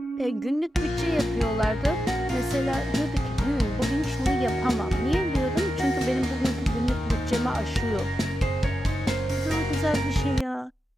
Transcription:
Already playing: C#4
0.76 A#1 A#3 F4, kick, crash
0.98 A#1 C#4 A#4, ride
1.19 A#1, snare, ride
1.40 A#1 C4 G#4, kick, ride
1.63 A#1 C#4 A#4, kick, ride
1.85 A#1 D#4 G#4 C5, kick, ride
2.07 A#1 C#4 F#4 A#4, snare, ride
2.29 A#1 C#4 F4 A#4, open hi-hat, ride
2.51 A#1 A#3 F4, hi-hat pedal, ride
2.73 A#1 C#4 A#4, ride
2.94 A#1, snare, ride
3.17 A#1 C4 G#4, kick, ride
3.38 A#1 C#4 A#4, kick, ride
3.60 A#1 D#4 C5, kick, ride
3.82 A#1 C#4 A#4, snare, ride
4.03 A#1 C#4 A#4, open hi-hat, ride
4.26 D#2 A#3 F#4, kick, hi-hat pedal, ride
4.48 D#2 C#4 A#4, ride
4.69 D#2, snare, ride
4.91 D#2 C4 G#4, kick, ride
5.13 D#2 D#4 A#4, kick, ride
5.35 D#2 D#4 G#4 C5, kick, ride
5.57 D#2 D#4 A#4, snare, ride
5.78 D#2 C#4 F#4 A#4, open hi-hat, ride
6.01 D#2 A#3 F#4, hi-hat pedal, ride
6.22 D#2 C#4 A#4, ride
6.44 D#2, snare, ride
6.66 D#2 C4 G#4, kick, ride
6.88 D#2 D#4 A#4, kick, ride
7.10 D#2 D#4 C5, kick, ride
7.32 D#2 D#4 A#4, snare, ride
7.54 D#2 C#4 A#4, ride
7.76 F#1 A#3 F#4 A#4, kick, ride
7.98 F#1 C#4 A#4, ride
8.19 F#1, snare, ride
8.41 F#1 C4 G#4 C5, kick, ride
8.63 F#1 C#4 A#4 C#5, kick, ride
8.85 F#1 D#4 C5, kick, ride
9.07 F#1 C#4 A#4 C5, snare, ride
9.28 F#1 C#4 A#4, open hi-hat, ride
9.50 F#1 A#3 F#4 A#4, hi-hat pedal, ride
9.72 F#1 C#4 A#4, ride
9.94 F#1 A#4, snare, ride
10.16 F#1 C4 G#4, kick, ride
10.37 ride

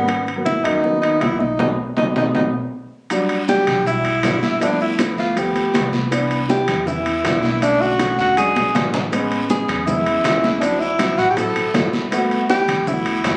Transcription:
Already playing: G#1 B3
0.08 high bongo, high conga, high timbale
0.27 high bongo, high conga, high timbale
0.36 F#3 A#3 B3
0.45 E4, high bongo, high conga
0.64 D#2 F#3 A#3 C#4 D#4, high bongo, high conga, high timbale
0.83 F#3 A#3 B3, high bongo, high conga
1.01 D#4, high conga, high timbale
1.21 B1 E4, high bongo, low bongo, high conga, high timbale, low timbale
1.39 D#4, high bongo, high conga
1.59 B1 F#3 A3 B3 D#4, low bongo, high conga, high timbale
1.97 B1 F#3 A3 B3 D#4, low bongo, high conga, high timbale
2.16 B1 F#3 A3 B3 D#4, low bongo, high conga, high timbale
2.35 B1 F#3 A3 B3 D#4, low bongo, high conga, high timbale
3.10 F#3 G3 D4, high bongo, high conga, high timbale, long guiro, maracas
3.29 high conga, high timbale, maracas
3.48 F#3 G3 D4 G4, high bongo, high conga, low timbale, short guiro, maracas
3.67 B1, low conga, high timbale, short guiro, maracas
3.85 F#3 G3 E4, high bongo, high conga, long guiro, maracas
4.05 high conga, high timbale, maracas
4.23 G1 F#3 G3 D4, high bongo, low bongo, high conga, high timbale, low timbale, short guiro, maracas
4.43 high conga, short guiro, maracas
4.60 F3 A3 B3 D4, high bongo, high conga, high timbale, long guiro, maracas
4.80 E4, high bongo, high conga, maracas
4.99 F3 A3 B3, high bongo, high conga, high timbale, low timbale, short guiro, maracas
5.17 D2 F4, high bongo, high conga, short guiro, maracas
5.35 F3 A3 B3 G4, high bongo, high conga, high timbale, long guiro, maracas
5.55 D2, high bongo, high conga, high timbale, maracas
5.73 C2 F3 A3 B3, high bongo, low bongo, high conga, high timbale, low timbale, short guiro, maracas
5.93 high conga, short guiro, maracas
6.11 E3 B3 D4, high bongo, high conga, high timbale, long guiro, maracas
6.31 high conga, high timbale, maracas
6.48 E3 B3 E4 G4, high bongo, high conga, low timbale, short guiro, maracas
6.68 E2, low conga, high timbale, short guiro, maracas
6.86 E3 B3 E4, high bongo, high conga, low conga, long guiro, maracas
7.06 high conga, high timbale, maracas
7.23 B1 E3 B3 D4, high bongo, low bongo, high conga, high timbale, low timbale, short guiro, maracas
7.43 high conga, short guiro, maracas
7.61 D3 A3 C#4 D4, high bongo, high conga, high timbale, long guiro, maracas
7.81 F#4, high bongo, high conga, maracas
7.98 D3 A3 C#4, high bongo, high conga, high timbale, low timbale, short guiro, maracas
8.18 E2 F#4, high bongo, high conga, short guiro, maracas
8.36 F#3 G#3 D4 G#4, high bongo, high conga, high timbale, long guiro, maracas
8.56 B1, high bongo, high conga, high timbale, maracas
8.74 A1 F#3 G#3 D4, high bongo, low bongo, high conga, high timbale, low timbale, short guiro, maracas
8.94 low conga, short guiro, maracas
9.11 G#3 B3 C#4, high bongo, high conga, high timbale, long guiro, maracas
9.31 high conga, high timbale, maracas
9.48 G#3 B3 C#4 G#4, high bongo, high conga, low timbale, short guiro, maracas
9.68 E2, low conga, high timbale, short guiro, maracas
9.86 G#3 B3 C#4 E4, high bongo, high conga, low conga, long guiro, maracas
10.06 high conga, high timbale, maracas
10.24 D2 G#3 B3 C#4, high bongo, low bongo, high conga, high timbale, low timbale, short guiro, maracas
10.44 high conga, short guiro, maracas
10.61 F#3 C4 D4 E4, high bongo, high conga, high timbale, long guiro, maracas
10.80 E4, high bongo, high conga, maracas
10.98 F#3 C4 E4, high bongo, high conga, high timbale, low timbale, short guiro, maracas
11.18 A1 F#4, high bongo, high conga, short guiro, maracas
11.30 G4
11.36 F#3 C4 E4 A4, high bongo, high conga, high timbale, long guiro, maracas
11.55 A1, high bongo, high conga, high timbale, maracas
11.74 G1 F#3 C4 E4, high bongo, low bongo, high conga, high timbale, low timbale, short guiro, maracas
11.93 high conga, short guiro, maracas
12.11 A3 B3 F#4, high bongo, high conga, high timbale, long guiro, maracas
12.31 high conga, high timbale, maracas
12.49 A3 B3 E4 G4, high bongo, high conga, low timbale, short guiro, maracas
12.68 D2, low conga, high timbale, short guiro, maracas
12.86 A3 B3 E4 F#4, high bongo, high conga, low conga, long guiro, maracas
13.06 high conga, high timbale, maracas
13.23 F2 A3 B3 F#4, high bongo, low bongo, high conga, high timbale, low timbale, short guiro, maracas

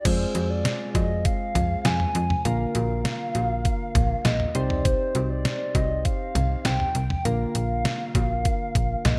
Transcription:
0.05 F2 G#3 C4 F4 G#4 C5, kick, closed hi-hat, crash
0.35 F2, closed hi-hat, cowbell
0.50 D5
0.65 snare, closed hi-hat
0.95 F2 D#5, kick, closed hi-hat, cowbell
1.25 F5, kick, closed hi-hat
1.55 F2, closed hi-hat, mid tom
1.85 F2 G#5, snare, closed hi-hat
2.00 mid tom
2.15 F2, closed hi-hat
2.30 mid tom
2.45 A#1 D3 A#3 F4 A#4 F5, closed hi-hat
2.75 A#1, closed hi-hat, cowbell
3.05 snare, closed hi-hat
3.35 A#1, closed hi-hat, cowbell
3.65 kick, closed hi-hat
3.95 A#1, kick, closed hi-hat, mid tom
4.25 A#1 D#5, snare, closed hi-hat
4.40 mid tom
4.55 C2 C4 D#4 G4 C5 D5, closed hi-hat
4.70 mid tom
4.85 C5, kick, closed hi-hat
5.15 C2, closed hi-hat, cowbell
5.30 D5
5.45 snare, closed hi-hat
5.75 C2 D#5, kick, closed hi-hat, cowbell
6.05 F5, kick, closed hi-hat
6.35 C2, closed hi-hat, mid tom
6.65 C2 G5, snare, closed hi-hat
6.80 mid tom
6.95 C2, closed hi-hat
7.10 mid tom
7.25 A#1 D3 A#3 F4 A#4 F5, closed hi-hat
7.55 A#1, closed hi-hat
7.85 snare, closed hi-hat
8.15 A#1, kick, closed hi-hat, cowbell
8.45 kick, closed hi-hat
8.75 A#1, kick, closed hi-hat
9.05 A#1 D#5, snare, closed hi-hat, mid tom

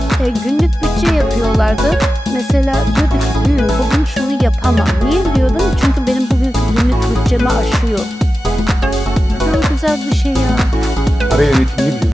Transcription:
Already playing: A2 A3 C#4 E4 A4 G#5 G#6
0.01 open hi-hat, tambourine
0.12 kick, clap, closed hi-hat, tambourine
0.25 closed hi-hat
0.35 open hi-hat, tambourine, high conga
0.48 closed hi-hat, tambourine
0.59 kick, closed hi-hat, tambourine
0.73 closed hi-hat
0.83 E1 G#3 B3 E4 G#4, open hi-hat, tambourine
0.96 closed hi-hat, tambourine, high conga
1.07 kick, clap, closed hi-hat
1.20 F#1 A3 C#4 F#4 G#4 C#5, closed hi-hat
1.31 open hi-hat, tambourine
1.44 F#1 A3 C#4 F#4 A4, closed hi-hat, tambourine
1.54 kick, closed hi-hat, tambourine
1.68 closed hi-hat, high conga
1.78 F#1 A3 C#4 F#4 B4, open hi-hat, tambourine
1.92 C#5, kick, closed hi-hat, tambourine
2.02 kick, clap, closed hi-hat, tambourine
2.16 closed hi-hat
2.26 open hi-hat, tambourine, high conga
2.39 open hi-hat, tambourine
2.50 kick, closed hi-hat, tambourine
2.63 closed hi-hat
2.73 A1 A2 A3 C#4 E4 G#4, open hi-hat, tambourine
2.87 closed hi-hat, tambourine, high conga
2.97 kick, clap, closed hi-hat
3.11 A1 A2 A3 C#4 E4 F#4, closed hi-hat
3.21 clap, open hi-hat, tambourine
3.35 A1 A2 A3 C#4 E4 G#4, closed hi-hat, tambourine
3.45 kick, closed hi-hat, tambourine
3.58 B4, closed hi-hat, high conga
3.69 A1 A2 A3 C#4 E4 A4, open hi-hat, tambourine
3.82 open hi-hat, tambourine
3.92 kick, clap, closed hi-hat, tambourine
4.06 closed hi-hat
4.16 C#5, open hi-hat, tambourine, high conga
4.30 closed hi-hat, tambourine
4.40 kick, closed hi-hat, tambourine
4.54 closed hi-hat
4.64 E2 G#3 B3 E4 G#4, open hi-hat, tambourine
4.77 C#5, closed hi-hat, tambourine, high conga
4.88 C#5, kick, clap, closed hi-hat, tambourine
5.01 F#1 A3 C#4 F#4 G#4, closed hi-hat
5.11 open hi-hat, tambourine
5.25 F#1 A3 C#4 F#4 A4, closed hi-hat, tambourine
5.35 kick, closed hi-hat, tambourine
5.49 closed hi-hat, high conga
5.59 F#1 A3 C#4 F#4 B4, open hi-hat, tambourine
5.73 kick, closed hi-hat, tambourine
5.83 kick, clap, closed hi-hat, tambourine
5.97 closed hi-hat
6.07 open hi-hat, tambourine, high conga
6.20 open hi-hat, tambourine
6.31 F#5 F#6, kick, closed hi-hat, ride, tambourine
6.44 closed hi-hat
6.54 A1 A2 A3 C#4 E4 G#4, open hi-hat, ride, tambourine
6.68 closed hi-hat, tambourine, high conga
6.78 kick, clap, closed hi-hat, ride
6.92 A1 A2 A3 C#4 E4 F#4, closed hi-hat
7.02 clap, open hi-hat, ride, tambourine
7.15 A1 A2 A3 C#4 E4 G#4, closed hi-hat, tambourine
7.26 kick, closed hi-hat, ride, tambourine
7.39 B4, closed hi-hat, high conga
7.49 A1 A2 A3 C#4 E4 A4, open hi-hat, ride, tambourine
7.63 open hi-hat, tambourine
7.73 kick, clap, closed hi-hat, ride, tambourine
7.87 closed hi-hat
7.97 open hi-hat, ride, tambourine, high conga
8.10 closed hi-hat, tambourine
8.21 kick, closed hi-hat, ride, tambourine
8.35 closed hi-hat
8.45 E1 G#3 B3 E4 G#4, open hi-hat, ride, tambourine
8.58 closed hi-hat, tambourine, high conga
8.69 kick, clap, closed hi-hat, ride
8.82 F#1 A3 C#4 F#4 G#4 C#5, closed hi-hat
8.92 open hi-hat, ride, tambourine
9.06 F#1 A3 C#4 F#4 A4, closed hi-hat, tambourine
9.16 kick, closed hi-hat, ride, tambourine
9.29 closed hi-hat, high conga
9.40 F#1 A3 C#4 F#4 B4, open hi-hat, ride, tambourine
9.54 C#5, kick, closed hi-hat, tambourine
9.63 kick, clap, closed hi-hat, ride, tambourine
9.77 closed hi-hat
9.87 open hi-hat, ride, tambourine, high conga
10.01 open hi-hat, tambourine
10.12 kick, closed hi-hat, ride, tambourine
10.25 closed hi-hat
10.35 A1 A2 A3 C#4 E4 G#4, open hi-hat, ride, tambourine
10.49 closed hi-hat, tambourine, high conga
10.59 kick, clap, closed hi-hat, ride
10.73 A1 A2 A3 C#4 E4 F#4, closed hi-hat
10.83 clap, open hi-hat, ride, tambourine
10.96 A1 A2 A3 C#4 E4 G#4, closed hi-hat, tambourine
11.06 kick, closed hi-hat, ride, tambourine
11.20 B4, closed hi-hat, high conga
11.31 A1 A2 A3 C#4 E4 A4, open hi-hat, ride, tambourine
11.44 open hi-hat, tambourine
11.54 kick, clap, closed hi-hat, ride, tambourine
11.68 closed hi-hat
11.78 C#5, open hi-hat, ride, tambourine, high conga
11.92 closed hi-hat, tambourine
12.02 kick, closed hi-hat, ride, tambourine

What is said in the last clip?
e, günlük bütçe yapıyorlardı. Mesela diyordu ki "Hmm, bugün şunu yapamam. Niye diyordum? Çünkü benim bugünkü günlük bütçemi aşıyor. Ne kadar güzel bir şey ya. Para yönetimini biliyor.